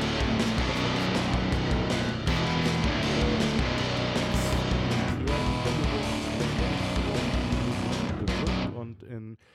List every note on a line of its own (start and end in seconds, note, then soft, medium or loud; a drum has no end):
0.00 0.19 D1 medium
0.00 0.57 D2 loud
0.00 0.58 A2 loud
0.00 0.58 D3 medium
0.00 0.58 F#3 loud
0.00 0.58 A3 loud
0.00 0.59 D4 loud
0.00 crash loud
0.20 0.37 D1 medium
0.20 kick loud
0.20 crash medium
0.39 0.59 A#1 loud
0.39 snare loud
0.39 crash loud
0.57 0.75 B0 medium
0.57 2.07 B1 loud
0.57 2.08 F#2 loud
0.57 2.08 B2 loud
0.57 2.08 F#3 loud
0.57 2.09 D4 loud
0.57 kick loud
0.57 crash loud
0.77 0.94 B0 loud
0.77 crash medium
0.96 1.12 B0 medium
0.96 crash medium
1.15 1.31 B0 loud
1.15 snare loud
1.15 crash medium
1.33 1.50 B0 medium
1.33 kick loud
1.33 crash medium
1.52 1.69 B0 medium
1.52 kick loud
1.52 crash medium
1.71 1.88 B0 loud
1.71 kick loud
1.71 crash medium
1.90 2.06 B0 loud
1.90 2.08 B1 medium
1.90 2.08 F#2 medium
1.90 2.09 B2 loud
1.90 snare loud
1.90 crash medium
2.08 2.25 B0 medium
2.08 crash medium
2.27 2.44 E1 loud
2.27 2.83 E2 loud
2.27 2.83 B2 loud
2.27 2.83 E3 loud
2.27 2.83 G#3 loud
2.27 2.84 B3 loud
2.27 2.84 E4 loud
2.27 kick loud
2.27 crash loud
2.46 2.63 E1 loud
2.46 crash medium
2.65 2.81 E1 loud
2.65 snare loud
2.65 crash medium
2.84 3.00 D1 medium
2.84 3.58 D2 medium
2.84 3.58 A2 loud
2.84 3.58 D3 loud
2.84 3.59 F#3 loud
2.84 3.59 A3 loud
2.84 3.59 D4 medium
2.84 kick loud
2.84 crash medium
3.03 3.19 D1 loud
3.03 crash loud
3.21 3.38 D1 medium
3.21 kick loud
3.21 crash medium
3.40 3.56 D1 loud
3.40 snare loud
3.40 crash loud
3.59 3.75 B0 loud
3.59 5.08 B1 medium
3.59 5.08 F#2 medium
3.59 5.09 B2 loud
3.59 5.09 F#3 loud
3.59 5.09 D4 loud
3.59 kick loud
3.59 crash medium
3.78 3.94 B0 loud
3.78 crash loud
3.96 4.12 B0 loud
3.96 crash medium
4.15 4.31 B0 loud
4.15 snare loud
4.15 crash medium
4.34 4.50 B0 loud
4.34 kick loud
4.34 crash medium
4.52 4.69 B0 loud
4.52 kick loud
4.52 crash loud
4.71 4.88 B0 medium
4.71 kick medium
4.71 crash medium
4.90 5.06 B0 loud
4.90 5.08 B1 medium
4.90 5.08 F#2 medium
4.90 5.09 B2 medium
4.90 snare medium
5.08 5.25 D#1 medium
5.08 floor tom loud
5.27 5.51 E1 medium
5.27 5.83 E2 medium
5.27 5.83 B2 medium
5.27 5.84 E3 medium
5.27 5.84 G#3 medium
5.27 5.84 B3 medium
5.27 5.84 E4 loud
5.27 kick loud
5.27 open hi-hat medium
5.46 kick medium
5.46 open hi-hat medium
5.65 5.77 E1 medium
5.65 snare loud
5.65 open hi-hat medium
5.83 5.96 D1 medium
5.83 6.58 D2 medium
5.83 6.58 A2 medium
5.83 6.58 D3 medium
5.83 6.61 F#3 loud
5.83 6.59 A3 medium
5.83 6.61 D4 medium
5.83 kick loud
5.83 open hi-hat medium
6.03 6.15 D1 loud
6.03 open hi-hat medium
6.21 6.33 D1 medium
6.21 open hi-hat medium
6.39 6.52 D1 medium
6.39 6.57 D2 medium
6.39 6.58 A2 medium
6.39 snare loud
6.39 open hi-hat medium
6.43 6.59 D3 medium
6.58 6.71 B0 medium
6.58 8.08 B1 loud
6.58 8.09 F#2 medium
6.58 8.09 B2 medium
6.58 8.10 F#3 loud
6.58 8.10 D4 medium
6.58 kick medium
6.58 open hi-hat medium
6.77 6.90 B0 medium
6.77 open hi-hat medium
6.96 7.08 B0 medium
6.96 kick medium
6.96 open hi-hat medium
7.14 7.27 B0 medium
7.14 7.70 B1 medium
7.14 7.71 F#2 medium
7.14 7.69 B2 medium
7.14 snare loud
7.14 open hi-hat medium
7.33 7.46 B0 medium
7.33 kick medium
7.33 open hi-hat medium
7.52 7.65 B0 medium
7.52 kick loud
7.52 open hi-hat medium
7.70 7.83 B0 medium
7.70 8.10 B1 medium
7.70 8.09 F#2 medium
7.70 8.08 B2 medium
7.70 open hi-hat medium
7.90 8.02 B0 medium
7.90 snare medium
8.09 8.21 B0 medium
8.09 floor tom medium
8.28 8.39 B0 medium
8.28 8.39 B1 medium
8.28 8.40 F#2 medium
8.28 8.40 B2 medium
8.28 8.40 F#3 loud
8.28 8.40 D4 loud
8.28 kick medium
8.28 snare medium
8.47 8.64 B0 medium
8.47 8.62 B1 medium
8.47 8.63 F#2 medium
8.47 8.63 B2 medium
8.47 8.63 F#3 medium
8.47 8.63 D4 medium
8.47 kick loud
8.47 crash medium